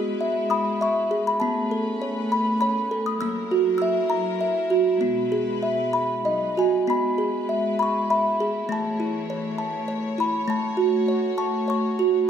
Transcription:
0.00 1.41 G#3 medium
0.00 0.81 B3 medium
0.00 1.41 E4 medium
0.00 1.10 G#4 medium
0.00 1.38 B4 medium
0.00 0.18 E6 medium
0.21 0.80 E5 medium
0.50 1.26 B5 medium
0.50 0.82 D#6 medium
0.81 1.42 E5 medium
0.81 1.29 C#6 medium
1.11 1.42 G#4 medium
1.27 1.43 B5 medium
1.40 3.18 A3 medium
1.40 2.61 B3 medium
1.40 3.19 C#4 medium
1.40 3.18 B4 medium
1.40 2.64 A5 medium
1.71 2.90 A4 medium
2.02 2.61 C#5 medium
2.32 2.59 B5 medium
2.61 3.21 C#5 medium
2.61 3.07 B5 medium
2.91 3.21 A4 medium
3.06 3.21 D#6 medium
3.21 4.99 F#3 medium
3.21 4.40 A#3 medium
3.21 6.22 E4 medium
3.21 4.99 A#4 medium
3.21 3.76 E6 loud
3.51 4.69 F#4 medium
3.78 4.39 E5 medium
3.78 6.19 E6 medium
4.10 5.00 A#5 medium
4.41 5.01 E5 medium
4.70 5.00 F#4 medium
5.00 6.23 B2 medium
5.00 6.23 G#3 medium
5.00 6.25 B3 medium
5.00 6.22 B4 medium
5.32 6.25 G#4 medium
5.63 6.25 E5 medium
5.93 6.25 B5 medium
6.23 6.86 F#3 medium
6.23 6.86 D#4 medium
6.23 6.86 B4 medium
6.23 6.87 D#5 medium
6.57 6.88 F#4 medium
6.57 6.89 G#5 medium
6.87 8.68 G#3 medium
6.87 8.10 B3 medium
6.87 10.45 E4 medium
6.87 8.68 B4 medium
6.87 7.78 B5 medium
7.18 8.39 G#4 medium
7.49 8.09 E5 medium
7.79 8.09 B5 medium
7.79 8.12 C#6 medium
8.10 8.70 E5 medium
8.10 8.72 B5 medium
8.40 8.70 G#4 medium
8.67 10.45 E3 medium
8.67 10.45 A3 medium
8.67 9.88 A3 medium
8.67 12.24 C#5 medium
8.72 9.57 A5 medium
9.00 10.17 E4 medium
9.30 9.87 C#5 medium
9.58 10.47 A5 medium
9.88 10.47 C#5 medium
10.18 10.48 E4 medium
10.18 10.50 B5 medium
10.47 12.26 A3 medium
10.47 11.67 A3 medium
10.47 12.26 F#4 medium
10.47 11.37 A5 medium
10.77 11.97 F#4 medium
11.08 11.67 C#5 medium
11.38 12.28 A5 medium
11.38 11.69 C#6 medium
11.68 12.28 C#5 medium
11.68 12.29 C#6 medium
11.99 12.29 F#4 medium

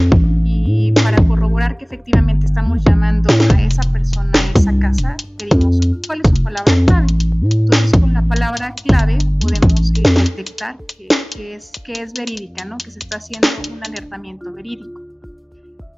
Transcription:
0.00 0.11 F2 loud
0.12 0.67 A1 loud
0.12 kick loud
0.65 1.15 A2 loud
0.96 snare loud
1.17 1.69 A1 loud
1.17 kick loud
2.13 2.67 G1 loud
2.13 kick medium
2.65 2.78 E2 loud
2.77 2.86 G1 loud
2.86 3.27 A1 medium
2.86 kick loud
3.29 3.49 A2 loud
3.29 snare loud
3.40 snare medium
3.50 4.52 F1 loud
3.50 kick loud
3.50 closed hi-hat medium
3.71 closed hi-hat medium
3.82 closed hi-hat medium
4.13 closed hi-hat medium
4.34 snare loud
4.55 4.99 C2 loud
4.55 kick loud
4.55 closed hi-hat medium
4.98 5.08 E1 loud
4.98 closed hi-hat medium
5.19 closed hi-hat medium
5.40 closed hi-hat medium
5.51 5.92 F2 loud
5.51 kick medium
5.51 closed hi-hat medium
5.61 closed hi-hat soft
5.82 closed hi-hat medium
6.04 closed hi-hat medium
6.25 6.45 F1 loud
6.25 kick loud
6.25 closed hi-hat medium
6.36 closed hi-hat medium
6.57 closed hi-hat medium
6.67 6.87 F2 loud
6.67 snare loud
6.67 open hi-hat medium
6.88 7.43 A1 loud
6.88 kick loud
6.88 closed hi-hat medium
7.09 closed hi-hat medium
7.20 closed hi-hat medium
7.41 7.91 A2 loud
7.51 closed hi-hat medium
7.72 snare loud
7.93 8.45 A1 loud
7.93 kick loud
7.93 closed hi-hat medium
8.36 closed hi-hat medium
8.57 closed hi-hat medium
8.78 closed hi-hat medium
8.89 9.43 G1 loud
8.89 kick medium
8.89 closed hi-hat medium
8.99 closed hi-hat medium
9.20 closed hi-hat medium
9.41 9.54 E2 loud
9.41 closed hi-hat medium
9.48 closed hi-hat medium
9.53 9.62 G1 loud
9.53 closed hi-hat medium
9.62 10.03 A1 loud
9.62 kick loud
9.62 closed hi-hat medium
9.70 closed hi-hat medium
9.77 closed hi-hat medium
9.95 closed hi-hat medium
10.05 10.26 F2 loud
10.05 snare loud
10.16 snare medium
10.26 closed hi-hat medium
10.47 closed hi-hat medium
10.58 closed hi-hat medium
10.89 closed hi-hat medium
11.10 snare loud
11.32 closed hi-hat medium
11.74 closed hi-hat medium
11.95 closed hi-hat medium
12.16 closed hi-hat medium
12.27 closed hi-hat medium
12.37 closed hi-hat soft
12.58 closed hi-hat medium
12.80 closed hi-hat medium
13.01 closed hi-hat medium
13.12 closed hi-hat medium
13.34 closed hi-hat medium
13.43 snare loud
13.43 open hi-hat medium
13.64 closed hi-hat medium
13.85 closed hi-hat medium
13.96 closed hi-hat medium

